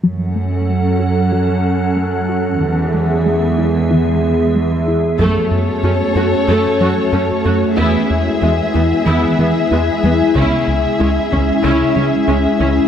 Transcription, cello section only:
X:1
M:4/4
L:1/8
Q:1/4=93
K:F#m
V:1 name="Cello section" clef=bass
F,,8 | E,,6- E,, z | F,, z F,, F,, F,, F,, F,, F,, | E,, z E,, E,, E,, E,, E,, E,, |
C,, z C,, C,, C,, C,, C,, C,, |]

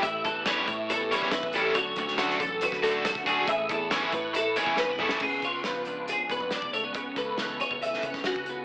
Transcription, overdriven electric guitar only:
X:1
M:4/4
L:1/8
Q:1/4=139
K:A
V:1 name="Overdriven electric guitar"
z2 [E,=G,CE] z2 [E,G,CE] z [E,G,CE] | z2 [D,A,DF] z2 [D,A,DF] z [D,A,DF] | z2 [E,A,CE] z2 [E,A,CE] z [E,A,CE] | z8 |
z8 |]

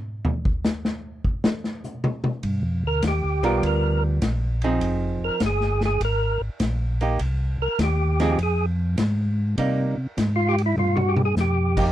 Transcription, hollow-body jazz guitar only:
X:1
M:4/4
L:1/8
Q:"Swing" 1/4=101
K:Cm
V:1 name="Hollow-body jazz guitar"
z8 | z3 [G,=B,F^A]3 z [F,CE_A]- | [F,CEA]2 z4 z [B,EG] | z3 [F,CEA] z4 |
[G,B,E] z6 [B,EG] |]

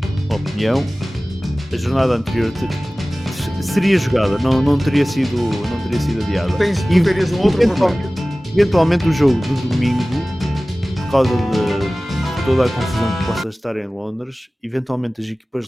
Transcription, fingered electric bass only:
X:1
M:4/4
L:1/16
Q:1/4=107
K:Gmix
V:1 name="Fingered electric bass" clef=bass
G,,,4- G,,, G,,,2 z F,,,2 D,, z F,,4 | G,,, z G,,,2 z F,,,2 z F,,,2 z2 A,,,2 z F,,, | G,,,4- G,,, G,,,2 z F,,,2 D,, z F,,4 | G,,, z G,,,2 z F,,,2 z F,,,2 z2 A,,,2 z F,,, |
G,,,4- G,,, G,,,2 z F,,,2 D,, z F,,4 | G,,3 G,,2 z D,, z F,,2 z F,,3 C,,2 |]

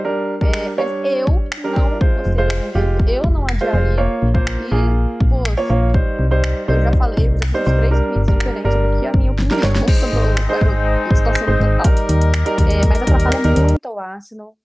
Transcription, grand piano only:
X:1
M:4/4
L:1/16
Q:1/4=122
K:Ab
V:1 name="Grand piano"
[G,=DB]2 z [G,DB]2 z [G,D_d]4- [G,=D_d] z2 [G,=DB] [G,DB]2 | [A,Fc]2 z [A,Fc]2 z [A,FG]4- [A,FG] z2 [A,Fc] [A,Fc]2 | [B,Fd]2 z [B,Fc]2 z [B,FA]4- [B,FA] z2 [B,Fd] [B,Fd]2 | [G,Ec]2 z [G,Ec]2 z [G,Ec]4- [G,Ec] z2 [G,Ec] [G,Ec]2 |
[G,=DB]2 z [G,DB]2 z [G,DB]4- [G,DB] z2 [G,DB] [G,D_d]2 | [A,Ec]4 z [A,Ec] [A,Ec]3 z [A,Ec]2 z [A,Ec]2 z | [G,EB]4 z [G,EB] [G,E]3 z [G,EB]2 z [G,EB]2 z |]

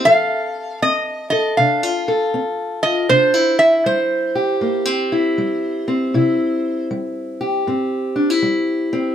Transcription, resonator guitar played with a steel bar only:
X:1
M:4/4
L:1/8
Q:"Swing" 1/4=79
K:C
V:1 name="Resonator guitar played with a steel bar"
f2 _e e f2 z e | c e c6- | c2 z6 |]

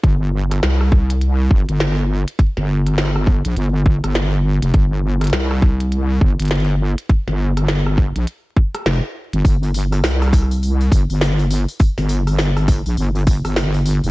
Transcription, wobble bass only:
X:1
M:4/4
L:1/16
Q:"Swing 16ths" 1/4=102
K:Gm
V:1 name="Wobble bass" clef=bass
G,,,4 C,,6 G,,, G,,,4 z | z G,,,6 B,,, G,,,3 G,,,4 F,,, | G,,,4 C,,6 G,,, G,,,4 z | z G,,,6 B,,, z4 F,,, z2 G,,, |
G,,,4 C,,6 G,,, G,,,4 z | z G,,,6 B,,, G,,,3 G,,,4 F,,, |]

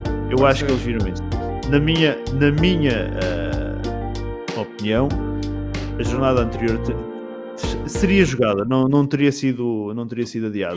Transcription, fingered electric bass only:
X:1
M:4/4
L:1/16
Q:"Swing 16ths" 1/4=95
K:Gm
V:1 name="Fingered electric bass" clef=bass
G,,,6 F,,,4 B,,,2 z2 ^F,,,2 | G,,,6 G,,,4- G,,, z4 ^F,,, | G,,,6 F,,,4 B,,,2 z4 | G,,, z G,,,2 z12 |]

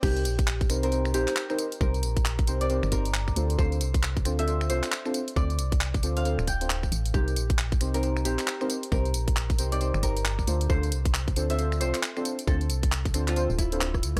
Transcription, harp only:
X:1
M:4/4
L:1/16
Q:"Swing 16ths" 1/4=135
K:Dphr
V:1 name="Harp"
G z6 B z2 G z4 z | B z6 d z2 B z4 z | c z6 =e z2 c z4 z | d z6 f z2 g z4 z |
G z6 B z2 G z4 z | B z6 d z2 B z4 z | c z6 =e z2 c z4 z | A z6 F z2 =E z4 z |]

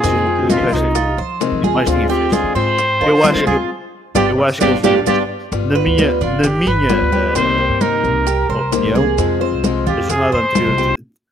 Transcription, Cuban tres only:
X:1
M:4/4
L:1/8
Q:1/4=131
K:Gphr
V:1 name="Cuban tres"
C2 E2 F c2 A- | A C F C2 F2 F | z2 [DFG] z [DFG] [DFG] [DFG] z | z =B2 D2 B2 G |
C2 E2 G c2 A- | A c2 F2 c2 G |]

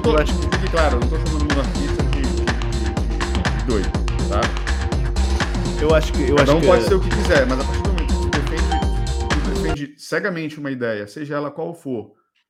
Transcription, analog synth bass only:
X:1
M:4/4
L:1/16
Q:"Swing 16ths" 1/4=123
K:Cm
V:1 name="Analog synth bass" clef=bass
z C,, C,,2 z2 C,,2 z2 C,,2 z2 G,,,2 | z C,, C,,2 z2 C,,2 z2 C,,2 z2 G,,,2 | z C,, C,,2 z2 C,,2 z2 C,,2 z2 G,,,2 | z C,, C,,2 z2 C,,2 z2 C,,2 z2 C,,2 |
z C,, C,,2 z2 C,,2 z2 C,,2 z2 G,,,2 |]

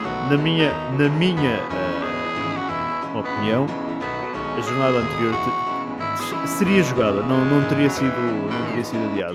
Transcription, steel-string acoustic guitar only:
X:1
M:4/4
L:1/8
Q:"Swing" 1/4=182
K:E
V:1 name="Steel-string acoustic guitar"
[B,,D,A,B,F] [A,B,F] [B,,D,A,B,F] [A,B,F] [D,A,B,F] [A,B,F] [B,,D,A,B,F] [A,B,F] | [E,,B,,E,G,B,E] [E,G,B,E] [E,,B,,E,G,B,E] [E,G,B,E] [E,G,B,E] [E,G,B,E] [E,,B,,E,G,B,E] [E,G,B,E] | [E,,B,,E,G,B,E] [E,G,B,E] [E,,B,,E,G,B,E] [E,G,B,E] [E,G,B,E] [E,G,B,E] [E,,B,,E,G,B,E] [E,G,B,E] | [B,,D,A,B,F] [A,B,F] [B,,D,A,B,F] [A,B,F] [D,A,B,F] [A,B,F] [B,,D,A,B,F] [A,B,F] |
[E,,B,,E,G,B,E] [E,G,B,E] [E,,B,,E,G,B,E] [E,G,B,E] [E,G,B,E] [E,G,B,E] [E,,B,,E,G,B,E] [E,G,B,E] | [E,,B,,E,G,B,E] [E,G,B,E] [E,,B,,E,G,B,E] [E,G,B,E] [E,G,B,E] [E,G,B,E] [E,,B,,E,G,B,E] [E,G,B,E] | [E,,B,,E,G,B,E] [E,G,B,E] [E,,B,,E,G,B,E] [E,G,B,E] [E,G,B,E] [E,G,B,E] [E,,B,,E,G,B,E] [E,G,B,E] |]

